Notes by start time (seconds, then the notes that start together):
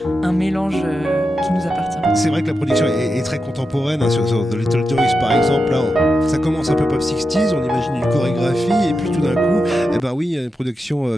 0.04 D#2
0.72 C#4 D#4 F#4
1.05 C#5
1.38 G#5
1.70 F#5
2.03 G#2 F5
2.70 B3 D#4 G#4 D#5
4.01 A#2
4.66 A#2
4.98 F#5
5.30 A#3 D4 G#4 F5
5.96 D#2 D#5
6.67 A#3 D#4 F#4
7.35 D#5
7.69 G#5
8.02 A#2 D5
8.20 F3
8.37 F4
8.54 A#4
8.70 F4 F5
8.89 D3
9.05 F3
9.22 A#4
9.36 F4 D#5
9.55 A#4
9.71 F4 D5
9.89 D4